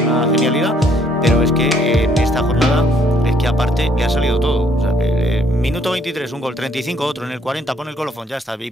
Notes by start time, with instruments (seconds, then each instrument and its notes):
Already playing: fm electric piano D#3 A#3 F4 G4 A4 D5 F5, ambient pad D#3 G3 A#3 D#4 G4
0.38 closed hi-hat
0.82 kick, closed hi-hat
1.05 sub bass D1
1.25 sub bass D1, fm electric piano D#3 A#3 F4 G4, kick, closed hi-hat
1.30 fm electric piano D5
1.71 sub bass D#1, fm electric piano G4 D#5, finger snap, closed hi-hat
1.94 sub bass D#1, kick
2.16 fm electric piano A#4 G5, kick, closed hi-hat
2.39 sub bass B1, fm electric piano F4 D5
2.53 fm electric piano A#2
2.57 sub bass A#1, ambient pad A#2 F3 A#3 D4 A4, fm electric piano A#3
2.62 fm electric piano C4, snare
2.66 fm electric piano A4
2.71 fm electric piano D5